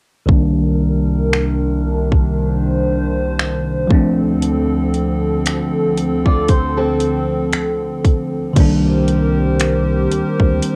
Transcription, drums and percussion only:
0, 0, Header, 1, 2, 480
1, 0, Start_track
1, 0, Tempo, 1034483
1, 132, Time_signature, 4, 2, 24, 8
1, 4988, End_track
2, 0, Start_track
2, 0, Title_t, "Drums"
2, 133, Note_on_c, 9, 36, 100
2, 179, Note_off_c, 9, 36, 0
2, 618, Note_on_c, 9, 26, 117
2, 664, Note_off_c, 9, 26, 0
2, 983, Note_on_c, 9, 36, 74
2, 1030, Note_off_c, 9, 36, 0
2, 1575, Note_on_c, 9, 26, 104
2, 1621, Note_off_c, 9, 26, 0
2, 1812, Note_on_c, 9, 36, 101
2, 1858, Note_off_c, 9, 36, 0
2, 2052, Note_on_c, 9, 42, 70
2, 2099, Note_off_c, 9, 42, 0
2, 2292, Note_on_c, 9, 42, 54
2, 2338, Note_off_c, 9, 42, 0
2, 2532, Note_on_c, 9, 42, 77
2, 2537, Note_on_c, 9, 26, 115
2, 2578, Note_off_c, 9, 42, 0
2, 2584, Note_off_c, 9, 26, 0
2, 2772, Note_on_c, 9, 42, 68
2, 2819, Note_off_c, 9, 42, 0
2, 2903, Note_on_c, 9, 36, 73
2, 2950, Note_off_c, 9, 36, 0
2, 3009, Note_on_c, 9, 42, 64
2, 3011, Note_on_c, 9, 36, 86
2, 3055, Note_off_c, 9, 42, 0
2, 3057, Note_off_c, 9, 36, 0
2, 3249, Note_on_c, 9, 42, 65
2, 3295, Note_off_c, 9, 42, 0
2, 3492, Note_on_c, 9, 42, 58
2, 3495, Note_on_c, 9, 26, 104
2, 3538, Note_off_c, 9, 42, 0
2, 3542, Note_off_c, 9, 26, 0
2, 3733, Note_on_c, 9, 36, 89
2, 3734, Note_on_c, 9, 42, 59
2, 3780, Note_off_c, 9, 36, 0
2, 3780, Note_off_c, 9, 42, 0
2, 3973, Note_on_c, 9, 36, 106
2, 3973, Note_on_c, 9, 42, 74
2, 3973, Note_on_c, 9, 49, 89
2, 4019, Note_off_c, 9, 49, 0
2, 4020, Note_off_c, 9, 36, 0
2, 4020, Note_off_c, 9, 42, 0
2, 4213, Note_on_c, 9, 42, 58
2, 4259, Note_off_c, 9, 42, 0
2, 4453, Note_on_c, 9, 42, 76
2, 4458, Note_on_c, 9, 26, 121
2, 4499, Note_off_c, 9, 42, 0
2, 4504, Note_off_c, 9, 26, 0
2, 4693, Note_on_c, 9, 42, 75
2, 4740, Note_off_c, 9, 42, 0
2, 4824, Note_on_c, 9, 36, 83
2, 4871, Note_off_c, 9, 36, 0
2, 4930, Note_on_c, 9, 42, 65
2, 4976, Note_off_c, 9, 42, 0
2, 4988, End_track
0, 0, End_of_file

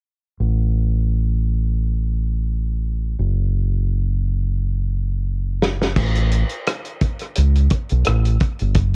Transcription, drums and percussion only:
0, 0, Header, 1, 2, 480
1, 0, Start_track
1, 0, Tempo, 697674
1, 263, Time_signature, 4, 2, 24, 8
1, 6158, End_track
2, 0, Start_track
2, 0, Title_t, "Drums"
2, 3869, Note_on_c, 9, 38, 82
2, 3938, Note_off_c, 9, 38, 0
2, 4002, Note_on_c, 9, 38, 67
2, 4070, Note_off_c, 9, 38, 0
2, 4102, Note_on_c, 9, 36, 99
2, 4102, Note_on_c, 9, 49, 76
2, 4170, Note_off_c, 9, 49, 0
2, 4171, Note_off_c, 9, 36, 0
2, 4233, Note_on_c, 9, 42, 41
2, 4301, Note_off_c, 9, 42, 0
2, 4344, Note_on_c, 9, 42, 62
2, 4413, Note_off_c, 9, 42, 0
2, 4466, Note_on_c, 9, 42, 46
2, 4535, Note_off_c, 9, 42, 0
2, 4585, Note_on_c, 9, 42, 70
2, 4591, Note_on_c, 9, 37, 101
2, 4654, Note_off_c, 9, 42, 0
2, 4660, Note_off_c, 9, 37, 0
2, 4710, Note_on_c, 9, 42, 36
2, 4779, Note_off_c, 9, 42, 0
2, 4821, Note_on_c, 9, 42, 53
2, 4824, Note_on_c, 9, 36, 79
2, 4890, Note_off_c, 9, 42, 0
2, 4893, Note_off_c, 9, 36, 0
2, 4947, Note_on_c, 9, 42, 39
2, 4964, Note_on_c, 9, 37, 30
2, 5015, Note_off_c, 9, 42, 0
2, 5033, Note_off_c, 9, 37, 0
2, 5059, Note_on_c, 9, 42, 77
2, 5128, Note_off_c, 9, 42, 0
2, 5197, Note_on_c, 9, 42, 40
2, 5266, Note_off_c, 9, 42, 0
2, 5298, Note_on_c, 9, 42, 55
2, 5304, Note_on_c, 9, 36, 80
2, 5367, Note_off_c, 9, 42, 0
2, 5373, Note_off_c, 9, 36, 0
2, 5429, Note_on_c, 9, 42, 39
2, 5498, Note_off_c, 9, 42, 0
2, 5536, Note_on_c, 9, 42, 62
2, 5551, Note_on_c, 9, 37, 95
2, 5604, Note_off_c, 9, 42, 0
2, 5620, Note_off_c, 9, 37, 0
2, 5677, Note_on_c, 9, 42, 44
2, 5745, Note_off_c, 9, 42, 0
2, 5780, Note_on_c, 9, 42, 48
2, 5786, Note_on_c, 9, 36, 85
2, 5787, Note_on_c, 9, 37, 30
2, 5849, Note_off_c, 9, 42, 0
2, 5854, Note_off_c, 9, 36, 0
2, 5856, Note_off_c, 9, 37, 0
2, 5911, Note_on_c, 9, 42, 35
2, 5979, Note_off_c, 9, 42, 0
2, 6017, Note_on_c, 9, 42, 77
2, 6023, Note_on_c, 9, 36, 101
2, 6086, Note_off_c, 9, 42, 0
2, 6091, Note_off_c, 9, 36, 0
2, 6158, End_track
0, 0, End_of_file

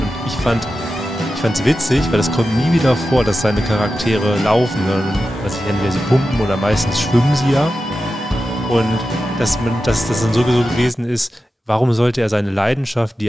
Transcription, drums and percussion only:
0, 0, Header, 1, 2, 480
1, 0, Start_track
1, 0, Key_signature, 2, "minor"
1, 0, Tempo, 791557
1, 1196, Time_signature, 4, 2, 24, 8
1, 6621, End_track
2, 0, Start_track
2, 0, Title_t, "Drums"
2, 237, Note_on_c, 9, 36, 75
2, 237, Note_on_c, 9, 46, 67
2, 297, Note_off_c, 9, 36, 0
2, 298, Note_off_c, 9, 46, 0
2, 476, Note_on_c, 9, 46, 52
2, 536, Note_off_c, 9, 46, 0
2, 715, Note_on_c, 9, 46, 72
2, 726, Note_on_c, 9, 38, 106
2, 775, Note_off_c, 9, 46, 0
2, 786, Note_off_c, 9, 38, 0
2, 960, Note_on_c, 9, 46, 57
2, 1021, Note_off_c, 9, 46, 0
2, 1201, Note_on_c, 9, 36, 105
2, 1202, Note_on_c, 9, 46, 75
2, 1262, Note_off_c, 9, 36, 0
2, 1263, Note_off_c, 9, 46, 0
2, 1445, Note_on_c, 9, 46, 56
2, 1505, Note_off_c, 9, 46, 0
2, 1682, Note_on_c, 9, 46, 65
2, 1693, Note_on_c, 9, 38, 100
2, 1742, Note_off_c, 9, 46, 0
2, 1753, Note_off_c, 9, 38, 0
2, 1922, Note_on_c, 9, 36, 80
2, 1923, Note_on_c, 9, 46, 58
2, 1983, Note_off_c, 9, 36, 0
2, 1984, Note_off_c, 9, 46, 0
2, 2161, Note_on_c, 9, 46, 77
2, 2162, Note_on_c, 9, 36, 82
2, 2222, Note_off_c, 9, 36, 0
2, 2222, Note_off_c, 9, 46, 0
2, 2403, Note_on_c, 9, 46, 54
2, 2464, Note_off_c, 9, 46, 0
2, 2642, Note_on_c, 9, 46, 63
2, 2653, Note_on_c, 9, 38, 106
2, 2702, Note_off_c, 9, 46, 0
2, 2713, Note_off_c, 9, 38, 0
2, 2884, Note_on_c, 9, 46, 51
2, 2945, Note_off_c, 9, 46, 0
2, 3121, Note_on_c, 9, 46, 77
2, 3122, Note_on_c, 9, 36, 109
2, 3182, Note_off_c, 9, 36, 0
2, 3182, Note_off_c, 9, 46, 0
2, 3362, Note_on_c, 9, 46, 51
2, 3423, Note_off_c, 9, 46, 0
2, 3601, Note_on_c, 9, 46, 59
2, 3612, Note_on_c, 9, 38, 90
2, 3662, Note_off_c, 9, 46, 0
2, 3672, Note_off_c, 9, 38, 0
2, 3841, Note_on_c, 9, 46, 52
2, 3842, Note_on_c, 9, 36, 77
2, 3902, Note_off_c, 9, 36, 0
2, 3902, Note_off_c, 9, 46, 0
2, 4082, Note_on_c, 9, 36, 80
2, 4083, Note_on_c, 9, 46, 60
2, 4142, Note_off_c, 9, 36, 0
2, 4144, Note_off_c, 9, 46, 0
2, 4324, Note_on_c, 9, 46, 55
2, 4384, Note_off_c, 9, 46, 0
2, 4560, Note_on_c, 9, 46, 67
2, 4571, Note_on_c, 9, 38, 93
2, 4620, Note_off_c, 9, 46, 0
2, 4631, Note_off_c, 9, 38, 0
2, 4803, Note_on_c, 9, 46, 56
2, 4864, Note_off_c, 9, 46, 0
2, 5039, Note_on_c, 9, 46, 72
2, 5040, Note_on_c, 9, 36, 111
2, 5100, Note_off_c, 9, 46, 0
2, 5101, Note_off_c, 9, 36, 0
2, 5281, Note_on_c, 9, 46, 53
2, 5342, Note_off_c, 9, 46, 0
2, 5519, Note_on_c, 9, 46, 75
2, 5529, Note_on_c, 9, 38, 98
2, 5579, Note_off_c, 9, 46, 0
2, 5590, Note_off_c, 9, 38, 0
2, 5759, Note_on_c, 9, 36, 80
2, 5760, Note_on_c, 9, 46, 57
2, 5820, Note_off_c, 9, 36, 0
2, 5821, Note_off_c, 9, 46, 0
2, 5998, Note_on_c, 9, 36, 87
2, 6002, Note_on_c, 9, 46, 78
2, 6059, Note_off_c, 9, 36, 0
2, 6063, Note_off_c, 9, 46, 0
2, 6240, Note_on_c, 9, 46, 55
2, 6300, Note_off_c, 9, 46, 0
2, 6479, Note_on_c, 9, 46, 66
2, 6490, Note_on_c, 9, 38, 99
2, 6540, Note_off_c, 9, 46, 0
2, 6551, Note_off_c, 9, 38, 0
2, 6621, End_track
0, 0, End_of_file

